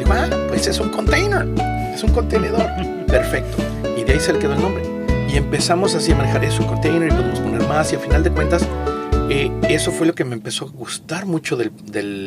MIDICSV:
0, 0, Header, 1, 6, 480
1, 0, Start_track
1, 0, Tempo, 503778
1, 57, Time_signature, 4, 2, 24, 8
1, 9609, End_track
2, 0, Start_track
2, 0, Title_t, "Pedal steel guitar"
2, 0, Program_c, 0, 26
2, 5820, Note_on_c, 0, 69, 70
2, 5825, Note_on_c, 0, 73, 67
2, 5835, Note_on_c, 0, 76, 67
2, 7717, Note_off_c, 0, 69, 0
2, 7720, Note_off_c, 0, 73, 0
2, 7725, Note_off_c, 0, 76, 0
2, 8212, Note_on_c, 0, 69, 62
2, 8221, Note_on_c, 0, 73, 71
2, 8232, Note_on_c, 0, 78, 64
2, 8411, Note_off_c, 0, 73, 0
2, 8411, Note_on_c, 0, 74, 71
2, 9609, Note_off_c, 0, 69, 0
2, 9609, Note_off_c, 0, 74, 0
2, 9609, Note_off_c, 0, 78, 0
2, 9609, End_track
3, 0, Start_track
3, 0, Title_t, "Resonator guitar played with a steel bar"
3, 0, Program_c, 1, 25
3, 57, Note_on_c, 1, 71, 86
3, 296, Note_off_c, 1, 71, 0
3, 300, Note_on_c, 1, 73, 102
3, 783, Note_on_c, 1, 69, 74
3, 793, Note_off_c, 1, 73, 0
3, 1003, Note_off_c, 1, 69, 0
3, 1030, Note_on_c, 1, 69, 87
3, 1518, Note_off_c, 1, 69, 0
3, 1518, Note_on_c, 1, 78, 98
3, 1843, Note_off_c, 1, 78, 0
3, 2235, Note_on_c, 1, 69, 90
3, 2473, Note_off_c, 1, 69, 0
3, 2473, Note_on_c, 1, 78, 86
3, 2946, Note_off_c, 1, 78, 0
3, 2950, Note_on_c, 1, 76, 88
3, 3390, Note_off_c, 1, 76, 0
3, 3428, Note_on_c, 1, 74, 92
3, 3491, Note_off_c, 1, 74, 0
3, 3660, Note_on_c, 1, 73, 88
3, 3892, Note_off_c, 1, 73, 0
3, 3896, Note_on_c, 1, 71, 90
3, 4133, Note_off_c, 1, 71, 0
3, 4136, Note_on_c, 1, 68, 78
3, 4357, Note_on_c, 1, 71, 81
3, 4360, Note_off_c, 1, 68, 0
3, 4812, Note_off_c, 1, 71, 0
3, 4841, Note_on_c, 1, 71, 89
3, 5530, Note_off_c, 1, 71, 0
3, 5569, Note_on_c, 1, 69, 82
3, 5798, Note_off_c, 1, 69, 0
3, 5802, Note_on_c, 1, 68, 86
3, 6032, Note_off_c, 1, 68, 0
3, 6045, Note_on_c, 1, 69, 82
3, 6524, Note_on_c, 1, 66, 73
3, 6545, Note_off_c, 1, 69, 0
3, 6751, Note_off_c, 1, 66, 0
3, 6762, Note_on_c, 1, 66, 77
3, 7214, Note_off_c, 1, 66, 0
3, 7240, Note_on_c, 1, 73, 94
3, 7466, Note_off_c, 1, 73, 0
3, 7477, Note_on_c, 1, 73, 79
3, 7708, Note_off_c, 1, 73, 0
3, 7720, Note_on_c, 1, 71, 88
3, 7787, Note_off_c, 1, 71, 0
3, 7966, Note_on_c, 1, 73, 88
3, 8416, Note_off_c, 1, 73, 0
3, 8446, Note_on_c, 1, 69, 75
3, 8673, Note_off_c, 1, 69, 0
3, 8695, Note_on_c, 1, 69, 85
3, 9181, Note_on_c, 1, 76, 78
3, 9189, Note_off_c, 1, 69, 0
3, 9512, Note_off_c, 1, 76, 0
3, 9609, End_track
4, 0, Start_track
4, 0, Title_t, "Steel-string acoustic guitar"
4, 0, Program_c, 2, 25
4, 52, Note_on_c, 2, 50, 69
4, 56, Note_on_c, 2, 57, 77
4, 65, Note_on_c, 2, 62, 83
4, 73, Note_on_c, 2, 66, 82
4, 274, Note_off_c, 2, 66, 0
4, 285, Note_on_c, 2, 66, 47
4, 290, Note_off_c, 2, 62, 0
4, 295, Note_off_c, 2, 50, 0
4, 297, Note_off_c, 2, 57, 0
4, 301, Note_on_c, 2, 62, 46
4, 320, Note_on_c, 2, 57, 41
4, 522, Note_off_c, 2, 57, 0
4, 523, Note_on_c, 2, 50, 61
4, 531, Note_off_c, 2, 66, 0
4, 533, Note_on_c, 2, 57, 57
4, 534, Note_off_c, 2, 62, 0
4, 545, Note_on_c, 2, 62, 58
4, 552, Note_on_c, 2, 66, 62
4, 756, Note_off_c, 2, 66, 0
4, 768, Note_on_c, 2, 66, 46
4, 770, Note_off_c, 2, 50, 0
4, 775, Note_off_c, 2, 57, 0
4, 776, Note_off_c, 2, 62, 0
4, 788, Note_on_c, 2, 62, 45
4, 803, Note_on_c, 2, 57, 43
4, 1010, Note_off_c, 2, 57, 0
4, 1012, Note_off_c, 2, 66, 0
4, 1013, Note_off_c, 2, 62, 0
4, 1013, Note_on_c, 2, 50, 86
4, 1021, Note_on_c, 2, 57, 85
4, 1024, Note_on_c, 2, 62, 74
4, 1033, Note_on_c, 2, 66, 89
4, 1232, Note_off_c, 2, 66, 0
4, 1244, Note_on_c, 2, 66, 57
4, 1248, Note_off_c, 2, 62, 0
4, 1255, Note_off_c, 2, 50, 0
4, 1259, Note_off_c, 2, 57, 0
4, 1259, Note_on_c, 2, 62, 46
4, 1277, Note_on_c, 2, 57, 43
4, 1489, Note_on_c, 2, 50, 58
4, 1490, Note_off_c, 2, 66, 0
4, 1491, Note_off_c, 2, 57, 0
4, 1498, Note_off_c, 2, 62, 0
4, 1503, Note_on_c, 2, 57, 66
4, 1511, Note_on_c, 2, 62, 63
4, 1524, Note_on_c, 2, 66, 73
4, 1715, Note_off_c, 2, 66, 0
4, 1727, Note_on_c, 2, 66, 58
4, 1733, Note_off_c, 2, 50, 0
4, 1735, Note_off_c, 2, 62, 0
4, 1740, Note_off_c, 2, 57, 0
4, 1746, Note_on_c, 2, 62, 44
4, 1763, Note_on_c, 2, 57, 44
4, 1969, Note_on_c, 2, 50, 77
4, 1971, Note_off_c, 2, 57, 0
4, 1972, Note_off_c, 2, 66, 0
4, 1973, Note_off_c, 2, 62, 0
4, 1982, Note_on_c, 2, 57, 82
4, 1985, Note_on_c, 2, 62, 85
4, 1992, Note_on_c, 2, 66, 85
4, 2198, Note_off_c, 2, 66, 0
4, 2209, Note_on_c, 2, 66, 53
4, 2213, Note_off_c, 2, 50, 0
4, 2215, Note_off_c, 2, 62, 0
4, 2220, Note_off_c, 2, 57, 0
4, 2227, Note_on_c, 2, 62, 46
4, 2242, Note_on_c, 2, 57, 44
4, 2451, Note_on_c, 2, 50, 54
4, 2453, Note_off_c, 2, 57, 0
4, 2453, Note_off_c, 2, 66, 0
4, 2462, Note_off_c, 2, 62, 0
4, 2464, Note_on_c, 2, 57, 60
4, 2473, Note_on_c, 2, 62, 61
4, 2481, Note_on_c, 2, 66, 66
4, 2683, Note_off_c, 2, 66, 0
4, 2694, Note_off_c, 2, 50, 0
4, 2695, Note_on_c, 2, 66, 57
4, 2701, Note_off_c, 2, 57, 0
4, 2702, Note_off_c, 2, 62, 0
4, 2713, Note_on_c, 2, 62, 50
4, 2727, Note_on_c, 2, 57, 44
4, 2936, Note_off_c, 2, 66, 0
4, 2939, Note_off_c, 2, 57, 0
4, 2943, Note_on_c, 2, 50, 69
4, 2945, Note_off_c, 2, 62, 0
4, 2950, Note_on_c, 2, 57, 85
4, 2957, Note_on_c, 2, 62, 93
4, 2965, Note_on_c, 2, 66, 76
4, 3167, Note_off_c, 2, 66, 0
4, 3179, Note_on_c, 2, 66, 52
4, 3180, Note_off_c, 2, 50, 0
4, 3183, Note_off_c, 2, 62, 0
4, 3184, Note_off_c, 2, 57, 0
4, 3195, Note_on_c, 2, 62, 44
4, 3207, Note_on_c, 2, 57, 44
4, 3414, Note_off_c, 2, 57, 0
4, 3415, Note_on_c, 2, 50, 61
4, 3418, Note_off_c, 2, 66, 0
4, 3426, Note_off_c, 2, 62, 0
4, 3426, Note_on_c, 2, 57, 67
4, 3437, Note_on_c, 2, 62, 66
4, 3444, Note_on_c, 2, 66, 67
4, 3640, Note_off_c, 2, 66, 0
4, 3651, Note_on_c, 2, 66, 51
4, 3656, Note_off_c, 2, 50, 0
4, 3659, Note_off_c, 2, 62, 0
4, 3661, Note_off_c, 2, 57, 0
4, 3671, Note_on_c, 2, 62, 52
4, 3684, Note_on_c, 2, 57, 37
4, 3887, Note_on_c, 2, 40, 80
4, 3892, Note_on_c, 2, 47, 65
4, 3894, Note_off_c, 2, 66, 0
4, 3900, Note_on_c, 2, 52, 86
4, 3901, Note_off_c, 2, 57, 0
4, 3903, Note_off_c, 2, 62, 0
4, 3904, Note_on_c, 2, 56, 80
4, 3907, Note_on_c, 2, 59, 77
4, 3911, Note_on_c, 2, 64, 77
4, 4111, Note_off_c, 2, 64, 0
4, 4122, Note_on_c, 2, 64, 59
4, 4125, Note_off_c, 2, 59, 0
4, 4132, Note_off_c, 2, 40, 0
4, 4132, Note_off_c, 2, 56, 0
4, 4134, Note_off_c, 2, 47, 0
4, 4136, Note_on_c, 2, 59, 51
4, 4139, Note_off_c, 2, 52, 0
4, 4143, Note_on_c, 2, 56, 49
4, 4155, Note_on_c, 2, 52, 41
4, 4360, Note_off_c, 2, 52, 0
4, 4369, Note_off_c, 2, 64, 0
4, 4371, Note_on_c, 2, 52, 62
4, 4372, Note_off_c, 2, 56, 0
4, 4376, Note_off_c, 2, 59, 0
4, 4383, Note_on_c, 2, 56, 62
4, 4390, Note_on_c, 2, 59, 60
4, 4398, Note_on_c, 2, 64, 57
4, 4597, Note_off_c, 2, 64, 0
4, 4609, Note_off_c, 2, 59, 0
4, 4609, Note_on_c, 2, 64, 54
4, 4614, Note_off_c, 2, 52, 0
4, 4620, Note_off_c, 2, 56, 0
4, 4621, Note_on_c, 2, 59, 53
4, 4630, Note_on_c, 2, 56, 39
4, 4640, Note_on_c, 2, 52, 38
4, 4843, Note_off_c, 2, 52, 0
4, 4845, Note_on_c, 2, 40, 80
4, 4847, Note_off_c, 2, 56, 0
4, 4850, Note_on_c, 2, 47, 82
4, 4851, Note_off_c, 2, 59, 0
4, 4852, Note_off_c, 2, 64, 0
4, 4854, Note_on_c, 2, 52, 78
4, 4858, Note_on_c, 2, 56, 79
4, 4862, Note_on_c, 2, 59, 85
4, 4864, Note_on_c, 2, 64, 82
4, 5077, Note_off_c, 2, 64, 0
4, 5089, Note_on_c, 2, 64, 49
4, 5090, Note_off_c, 2, 40, 0
4, 5090, Note_off_c, 2, 59, 0
4, 5093, Note_off_c, 2, 47, 0
4, 5095, Note_off_c, 2, 52, 0
4, 5097, Note_off_c, 2, 56, 0
4, 5102, Note_on_c, 2, 59, 54
4, 5114, Note_on_c, 2, 56, 49
4, 5122, Note_on_c, 2, 52, 42
4, 5315, Note_off_c, 2, 52, 0
4, 5326, Note_on_c, 2, 52, 60
4, 5327, Note_off_c, 2, 56, 0
4, 5332, Note_off_c, 2, 64, 0
4, 5336, Note_off_c, 2, 59, 0
4, 5339, Note_on_c, 2, 56, 62
4, 5348, Note_on_c, 2, 59, 65
4, 5359, Note_on_c, 2, 64, 69
4, 5555, Note_off_c, 2, 64, 0
4, 5565, Note_off_c, 2, 59, 0
4, 5566, Note_on_c, 2, 64, 49
4, 5571, Note_off_c, 2, 52, 0
4, 5577, Note_off_c, 2, 56, 0
4, 5577, Note_on_c, 2, 59, 48
4, 5588, Note_on_c, 2, 56, 45
4, 5598, Note_on_c, 2, 52, 38
4, 5801, Note_off_c, 2, 52, 0
4, 5805, Note_on_c, 2, 45, 78
4, 5811, Note_off_c, 2, 64, 0
4, 5813, Note_on_c, 2, 52, 86
4, 5814, Note_off_c, 2, 56, 0
4, 5816, Note_off_c, 2, 59, 0
4, 5818, Note_on_c, 2, 57, 77
4, 5820, Note_on_c, 2, 61, 83
4, 5823, Note_on_c, 2, 64, 76
4, 6028, Note_off_c, 2, 64, 0
4, 6039, Note_on_c, 2, 64, 55
4, 6046, Note_off_c, 2, 61, 0
4, 6050, Note_off_c, 2, 45, 0
4, 6054, Note_off_c, 2, 52, 0
4, 6056, Note_off_c, 2, 57, 0
4, 6057, Note_on_c, 2, 61, 44
4, 6070, Note_on_c, 2, 57, 43
4, 6284, Note_off_c, 2, 57, 0
4, 6287, Note_off_c, 2, 64, 0
4, 6287, Note_on_c, 2, 52, 55
4, 6294, Note_off_c, 2, 61, 0
4, 6296, Note_on_c, 2, 57, 65
4, 6306, Note_on_c, 2, 61, 62
4, 6313, Note_on_c, 2, 64, 67
4, 6517, Note_off_c, 2, 64, 0
4, 6528, Note_on_c, 2, 64, 49
4, 6531, Note_off_c, 2, 52, 0
4, 6535, Note_off_c, 2, 57, 0
4, 6536, Note_off_c, 2, 61, 0
4, 6548, Note_on_c, 2, 61, 49
4, 6561, Note_on_c, 2, 57, 43
4, 6772, Note_off_c, 2, 64, 0
4, 6774, Note_off_c, 2, 57, 0
4, 6774, Note_on_c, 2, 45, 78
4, 6781, Note_off_c, 2, 61, 0
4, 6782, Note_on_c, 2, 52, 77
4, 6786, Note_on_c, 2, 57, 80
4, 6791, Note_on_c, 2, 61, 85
4, 6795, Note_on_c, 2, 64, 88
4, 6997, Note_off_c, 2, 64, 0
4, 7009, Note_on_c, 2, 64, 57
4, 7014, Note_off_c, 2, 45, 0
4, 7019, Note_off_c, 2, 52, 0
4, 7019, Note_off_c, 2, 61, 0
4, 7020, Note_off_c, 2, 57, 0
4, 7030, Note_on_c, 2, 61, 55
4, 7044, Note_on_c, 2, 57, 45
4, 7252, Note_off_c, 2, 64, 0
4, 7253, Note_on_c, 2, 52, 60
4, 7255, Note_off_c, 2, 57, 0
4, 7262, Note_off_c, 2, 61, 0
4, 7266, Note_on_c, 2, 57, 69
4, 7277, Note_on_c, 2, 61, 67
4, 7287, Note_on_c, 2, 64, 65
4, 7484, Note_off_c, 2, 64, 0
4, 7494, Note_off_c, 2, 52, 0
4, 7495, Note_on_c, 2, 64, 59
4, 7499, Note_off_c, 2, 61, 0
4, 7500, Note_off_c, 2, 57, 0
4, 7511, Note_on_c, 2, 61, 49
4, 7526, Note_on_c, 2, 57, 40
4, 7729, Note_off_c, 2, 57, 0
4, 7735, Note_off_c, 2, 64, 0
4, 7737, Note_on_c, 2, 50, 85
4, 7740, Note_on_c, 2, 57, 71
4, 7743, Note_off_c, 2, 61, 0
4, 7750, Note_on_c, 2, 62, 80
4, 7755, Note_on_c, 2, 66, 85
4, 7965, Note_off_c, 2, 66, 0
4, 7976, Note_off_c, 2, 50, 0
4, 7976, Note_on_c, 2, 66, 56
4, 7977, Note_off_c, 2, 57, 0
4, 7982, Note_off_c, 2, 62, 0
4, 7995, Note_on_c, 2, 62, 49
4, 8006, Note_on_c, 2, 57, 45
4, 8215, Note_off_c, 2, 66, 0
4, 8221, Note_off_c, 2, 57, 0
4, 8224, Note_on_c, 2, 50, 62
4, 8225, Note_off_c, 2, 62, 0
4, 8233, Note_on_c, 2, 57, 56
4, 8244, Note_on_c, 2, 62, 65
4, 8252, Note_on_c, 2, 66, 66
4, 8445, Note_off_c, 2, 66, 0
4, 8457, Note_on_c, 2, 66, 54
4, 8459, Note_off_c, 2, 50, 0
4, 8459, Note_off_c, 2, 62, 0
4, 8463, Note_off_c, 2, 57, 0
4, 8471, Note_on_c, 2, 62, 47
4, 8487, Note_on_c, 2, 57, 45
4, 8693, Note_off_c, 2, 57, 0
4, 8695, Note_off_c, 2, 66, 0
4, 8697, Note_on_c, 2, 50, 85
4, 8702, Note_off_c, 2, 62, 0
4, 8704, Note_on_c, 2, 57, 79
4, 8712, Note_on_c, 2, 62, 91
4, 8719, Note_on_c, 2, 66, 78
4, 8923, Note_off_c, 2, 66, 0
4, 8934, Note_on_c, 2, 66, 52
4, 8935, Note_off_c, 2, 50, 0
4, 8939, Note_off_c, 2, 57, 0
4, 8941, Note_off_c, 2, 62, 0
4, 8952, Note_on_c, 2, 62, 42
4, 8966, Note_on_c, 2, 57, 46
4, 9165, Note_off_c, 2, 57, 0
4, 9166, Note_on_c, 2, 50, 62
4, 9174, Note_off_c, 2, 66, 0
4, 9175, Note_off_c, 2, 62, 0
4, 9176, Note_on_c, 2, 57, 63
4, 9186, Note_on_c, 2, 62, 68
4, 9197, Note_on_c, 2, 66, 71
4, 9395, Note_off_c, 2, 66, 0
4, 9407, Note_on_c, 2, 66, 53
4, 9409, Note_off_c, 2, 50, 0
4, 9413, Note_off_c, 2, 62, 0
4, 9415, Note_off_c, 2, 57, 0
4, 9424, Note_on_c, 2, 62, 49
4, 9437, Note_on_c, 2, 57, 40
4, 9609, Note_off_c, 2, 57, 0
4, 9609, Note_off_c, 2, 62, 0
4, 9609, Note_off_c, 2, 66, 0
4, 9609, End_track
5, 0, Start_track
5, 0, Title_t, "Upright bass"
5, 0, Program_c, 3, 32
5, 54, Note_on_c, 3, 38, 98
5, 766, Note_off_c, 3, 38, 0
5, 1016, Note_on_c, 3, 33, 85
5, 1728, Note_off_c, 3, 33, 0
5, 1975, Note_on_c, 3, 38, 101
5, 2686, Note_off_c, 3, 38, 0
5, 2937, Note_on_c, 3, 33, 81
5, 3648, Note_off_c, 3, 33, 0
5, 3891, Note_on_c, 3, 40, 102
5, 4604, Note_off_c, 3, 40, 0
5, 4851, Note_on_c, 3, 35, 78
5, 5564, Note_off_c, 3, 35, 0
5, 5814, Note_on_c, 3, 33, 100
5, 6525, Note_off_c, 3, 33, 0
5, 6773, Note_on_c, 3, 28, 77
5, 7484, Note_off_c, 3, 28, 0
5, 7732, Note_on_c, 3, 38, 104
5, 8443, Note_off_c, 3, 38, 0
5, 8689, Note_on_c, 3, 33, 89
5, 9401, Note_off_c, 3, 33, 0
5, 9609, End_track
6, 0, Start_track
6, 0, Title_t, "Drums"
6, 54, Note_on_c, 9, 42, 70
6, 55, Note_on_c, 9, 36, 107
6, 150, Note_off_c, 9, 36, 0
6, 150, Note_off_c, 9, 42, 0
6, 533, Note_on_c, 9, 38, 99
6, 533, Note_on_c, 9, 42, 59
6, 628, Note_off_c, 9, 38, 0
6, 628, Note_off_c, 9, 42, 0
6, 780, Note_on_c, 9, 42, 61
6, 875, Note_off_c, 9, 42, 0
6, 1016, Note_on_c, 9, 36, 116
6, 1017, Note_on_c, 9, 42, 67
6, 1112, Note_off_c, 9, 36, 0
6, 1113, Note_off_c, 9, 42, 0
6, 1253, Note_on_c, 9, 42, 58
6, 1349, Note_off_c, 9, 42, 0
6, 1491, Note_on_c, 9, 38, 103
6, 1491, Note_on_c, 9, 42, 54
6, 1587, Note_off_c, 9, 38, 0
6, 1587, Note_off_c, 9, 42, 0
6, 1975, Note_on_c, 9, 42, 60
6, 1976, Note_on_c, 9, 36, 111
6, 2070, Note_off_c, 9, 42, 0
6, 2071, Note_off_c, 9, 36, 0
6, 2455, Note_on_c, 9, 38, 99
6, 2455, Note_on_c, 9, 42, 54
6, 2550, Note_off_c, 9, 38, 0
6, 2550, Note_off_c, 9, 42, 0
6, 2697, Note_on_c, 9, 42, 54
6, 2792, Note_off_c, 9, 42, 0
6, 2936, Note_on_c, 9, 42, 66
6, 2937, Note_on_c, 9, 36, 106
6, 3031, Note_off_c, 9, 42, 0
6, 3032, Note_off_c, 9, 36, 0
6, 3171, Note_on_c, 9, 42, 58
6, 3267, Note_off_c, 9, 42, 0
6, 3412, Note_on_c, 9, 38, 104
6, 3412, Note_on_c, 9, 42, 64
6, 3507, Note_off_c, 9, 38, 0
6, 3507, Note_off_c, 9, 42, 0
6, 3894, Note_on_c, 9, 36, 109
6, 3894, Note_on_c, 9, 42, 62
6, 3989, Note_off_c, 9, 36, 0
6, 3989, Note_off_c, 9, 42, 0
6, 4369, Note_on_c, 9, 38, 102
6, 4369, Note_on_c, 9, 42, 60
6, 4464, Note_off_c, 9, 38, 0
6, 4464, Note_off_c, 9, 42, 0
6, 4608, Note_on_c, 9, 42, 56
6, 4704, Note_off_c, 9, 42, 0
6, 4844, Note_on_c, 9, 42, 65
6, 4851, Note_on_c, 9, 36, 119
6, 4940, Note_off_c, 9, 42, 0
6, 4947, Note_off_c, 9, 36, 0
6, 5087, Note_on_c, 9, 42, 60
6, 5090, Note_on_c, 9, 36, 78
6, 5182, Note_off_c, 9, 42, 0
6, 5186, Note_off_c, 9, 36, 0
6, 5324, Note_on_c, 9, 38, 105
6, 5324, Note_on_c, 9, 42, 58
6, 5419, Note_off_c, 9, 38, 0
6, 5419, Note_off_c, 9, 42, 0
6, 5810, Note_on_c, 9, 42, 59
6, 5813, Note_on_c, 9, 36, 112
6, 5905, Note_off_c, 9, 42, 0
6, 5909, Note_off_c, 9, 36, 0
6, 6287, Note_on_c, 9, 38, 108
6, 6287, Note_on_c, 9, 42, 52
6, 6383, Note_off_c, 9, 38, 0
6, 6383, Note_off_c, 9, 42, 0
6, 6532, Note_on_c, 9, 42, 53
6, 6627, Note_off_c, 9, 42, 0
6, 6766, Note_on_c, 9, 42, 62
6, 6772, Note_on_c, 9, 36, 123
6, 6861, Note_off_c, 9, 42, 0
6, 6867, Note_off_c, 9, 36, 0
6, 7015, Note_on_c, 9, 42, 60
6, 7110, Note_off_c, 9, 42, 0
6, 7249, Note_on_c, 9, 38, 96
6, 7249, Note_on_c, 9, 42, 60
6, 7344, Note_off_c, 9, 38, 0
6, 7344, Note_off_c, 9, 42, 0
6, 7733, Note_on_c, 9, 42, 65
6, 7734, Note_on_c, 9, 36, 104
6, 7828, Note_off_c, 9, 42, 0
6, 7829, Note_off_c, 9, 36, 0
6, 8207, Note_on_c, 9, 38, 111
6, 8207, Note_on_c, 9, 42, 68
6, 8302, Note_off_c, 9, 38, 0
6, 8302, Note_off_c, 9, 42, 0
6, 8452, Note_on_c, 9, 42, 53
6, 8547, Note_off_c, 9, 42, 0
6, 8692, Note_on_c, 9, 36, 120
6, 8692, Note_on_c, 9, 42, 69
6, 8787, Note_off_c, 9, 36, 0
6, 8788, Note_off_c, 9, 42, 0
6, 8931, Note_on_c, 9, 42, 55
6, 9026, Note_off_c, 9, 42, 0
6, 9172, Note_on_c, 9, 38, 113
6, 9172, Note_on_c, 9, 42, 57
6, 9267, Note_off_c, 9, 38, 0
6, 9267, Note_off_c, 9, 42, 0
6, 9609, End_track
0, 0, End_of_file